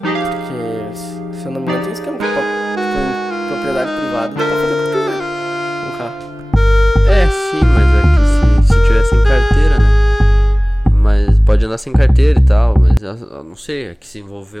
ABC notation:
X:1
M:4/4
L:1/16
Q:"Swing 16ths" 1/4=111
K:Fmix
V:1 name="Alto saxophone"
z16 | _A4 _G4 F4 E3 z | B4 A G F8 z2 | B4 G4 F4 D3 z |
B4 _A4 A6 z2 | z16 |]
V:2 name="Synth keys"
[F,EG_Aef]12 [F,EGAd]4 | [_A,EB_c_a]16 | [D,DFc=e]16 | z16 |
z16 | z16 |]
V:3 name="Log drum bass" clef=bass
z16 | z16 | z16 | G,,,3 G,,,3 z2 B,,, C,,2 D,, G,,,2 B,,, G,,, |
F,,,3 _A,,,3 F,,,2 A,,,3 G,,,3 F,,,2 | _A,,,3 A,,,3 z2 B,,, _C,,2 =C,, B,,,2 _C,, B,,, |]